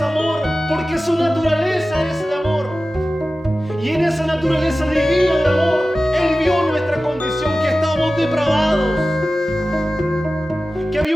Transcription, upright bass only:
0.00 0.41 G#2 medium
0.44 0.90 D#2 loud
0.94 1.40 G#2 loud
1.44 1.91 G#2 medium
1.94 2.18 D#2 loud
2.44 2.91 G#2 medium
2.94 3.41 D#2 loud
3.44 3.91 G#2 loud
3.95 4.41 D#2 loud
4.44 4.91 C#2 loud
4.95 5.41 B1 loud
5.45 5.68 F#2 loud
5.95 6.41 B1 loud
6.45 6.91 F#2 loud
6.95 7.42 B1 loud
7.45 7.92 F#2 loud
7.96 8.42 A1 loud
8.46 8.93 G#1 loud
8.97 9.20 D#2 loud
9.48 9.95 G#1 loud
9.99 10.46 D#2 loud
10.50 10.97 G#1 loud
11.01 11.05 D#2 loud

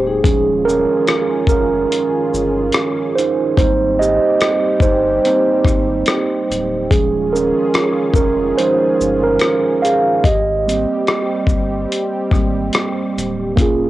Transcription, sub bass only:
0.00 0.21 D1 loud
0.25 0.86 D#1 loud
1.47 1.86 F1 medium
2.33 2.71 G1 medium
3.58 4.19 G#1 loud
4.81 5.20 G1 medium
5.65 6.04 G#1 medium
6.50 6.88 D1 loud
6.91 7.53 D#1 loud
8.14 8.53 F1 medium
9.00 9.38 G1 medium
10.24 10.86 G#1 loud
11.48 11.86 G1 medium
12.32 12.70 G#1 medium
13.17 13.55 D1 medium
13.58 13.89 D#1 loud

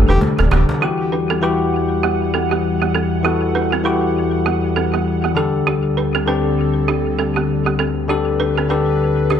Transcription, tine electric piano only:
0.00 0.84 D3 medium
0.00 0.84 D4 medium
0.00 0.83 G4 medium
0.00 0.84 A4 medium
0.00 0.84 C5 medium
0.80 1.29 E3 medium
0.80 1.30 E4 medium
0.80 1.30 F#4 medium
0.80 1.31 G4 loud
1.41 2.34 E3 medium
1.41 2.34 E4 medium
1.41 2.34 F#4 medium
1.41 2.35 G4 loud
3.23 3.72 E3 medium
3.23 3.72 E4 medium
3.23 3.73 F#4 medium
3.23 3.73 A4 loud
3.83 4.76 E3 medium
3.83 4.76 E4 medium
3.83 4.77 F#4 medium
3.83 4.77 G4 medium
5.35 6.10 D3 medium
5.35 6.11 D4 medium
5.35 6.11 G4 medium
5.35 6.11 A4 medium
6.26 7.19 D3 medium
6.26 7.20 C4 loud
6.26 7.19 D4 medium
6.26 7.20 G4 medium
8.08 8.57 D3 medium
8.08 8.57 D4 medium
8.08 8.57 G4 medium
8.08 8.58 A4 loud
8.69 9.39 D3 medium
8.69 9.39 D4 medium
8.69 9.39 G4 medium
8.69 9.39 A4 loud

